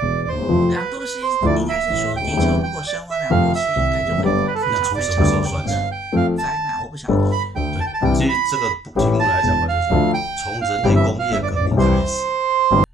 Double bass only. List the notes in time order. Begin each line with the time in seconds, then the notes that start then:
0.02 E1
0.25 D#2
0.48 F2
1.42 D2
1.89 A1
2.13 D2
2.36 E2
3.30 F2
3.76 C2
4.00 F1
4.22 G1
5.17 D2
5.66 G1
6.13 F2
7.08 G1
7.56 D2
8.02 C2
8.96 A1
9.43 E1
9.90 D2
10.83 G1
11.30 G1
11.53 A#1
11.77 C2
12.71 G1